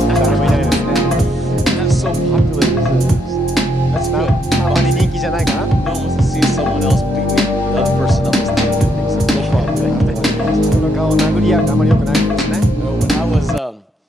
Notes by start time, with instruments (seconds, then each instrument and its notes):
Already playing: detuned saw bass A#1, analog synth pad A#3 F4 G#4 C5 D#5
0.00 cabasa
0.16 detuned saw bass G#1, low woodblock, shaker
0.24 shaker
0.48 detuned saw bass D#2, kick, cabasa, low woodblock
0.63 shaker
0.72 detuned saw bass F1, snare, shaker
0.96 snare, cabasa
1.11 detuned saw bass A#1, low woodblock, shaker
1.19 detuned saw bass F1, kick, shaker
1.58 kick, shaker
1.66 snare, shaker
1.90 analog synth pad G5, kick
2.06 detuned saw bass D#1, low woodblock
2.14 shaker
2.20 analog synth pad G#5
2.38 kick
2.53 shaker
2.62 snare, shaker
2.77 low woodblock
2.85 detuned saw bass F1, low woodblock
3.01 shaker
3.09 detuned saw bass F1, kick, shaker
3.48 shaker
3.57 snare, shaker
3.96 detuned saw bass D#1, low woodblock
4.04 shaker
4.28 kick, low woodblock
4.43 detuned saw bass F1, shaker
4.52 snare, shaker
4.67 low woodblock
4.76 detuned saw bass C2, snare
4.91 shaker
5.00 detuned saw bass G1, analog synth pad G3, kick, shaker
5.39 kick, shaker
5.44 analog synth pad A#4, snare, shaker
5.71 kick
5.86 detuned saw bass F1, low woodblock
5.95 analog synth pad D5, shaker
6.19 kick
6.34 shaker
6.42 snare, shaker
6.58 low woodblock
6.66 detuned saw bass G1, low woodblock
6.81 shaker
6.90 detuned saw bass G1, kick, shaker
7.29 shaker
7.38 snare, shaker
7.77 detuned saw bass F1, low woodblock
7.86 shaker
8.09 kick, low woodblock
8.25 detuned saw bass D1, shaker
8.33 snare, shaker
8.48 low woodblock
8.57 snare
8.72 shaker
8.80 detuned saw bass G#1, analog synth pad G#3, kick, shaker
8.89 analog synth pad D#4
9.20 kick, shaker
9.29 snare, shaker
9.52 kick
9.68 detuned saw bass D#1, low woodblock
9.73 analog synth pad C5, shaker
10.00 kick
10.16 shaker
10.24 snare, shaker
10.39 low woodblock
10.47 detuned saw bass G#1, low woodblock
10.63 shaker
10.72 detuned saw bass G#1, kick, shaker
11.11 shaker
11.19 snare, shaker
11.59 detuned saw bass D#1, low woodblock
11.67 shaker
11.91 kick, low woodblock
12.06 detuned saw bass G#1, shaker
12.15 snare, shaker
12.30 low woodblock
12.38 detuned saw bass D#1, snare
12.53 shaker
12.62 detuned saw bass A#1, analog synth pad A#3, kick, shaker
12.80 analog synth pad F4 D#5
13.01 kick, shaker
13.08 analog synth pad G#4, snare, shaker
13.34 kick
13.49 detuned saw bass G#1, low woodblock